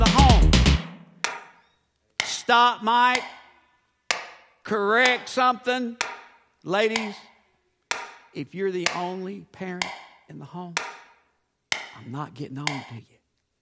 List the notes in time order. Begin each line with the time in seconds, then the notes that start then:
0.06 snare, open hi-hat, shaker
0.18 C#2, snare, shaker
0.29 kick, snare, closed hi-hat, shaker
0.42 D#2, shaker
0.53 B1, snare, open hi-hat, shaker
0.66 C#2, snare, shaker
1.24 finger snap
2.20 finger snap
3.15 finger snap
4.11 finger snap
5.05 finger snap
6.01 finger snap
6.96 finger snap
7.91 finger snap
8.86 finger snap
9.82 finger snap
10.77 finger snap
11.72 finger snap
12.67 finger snap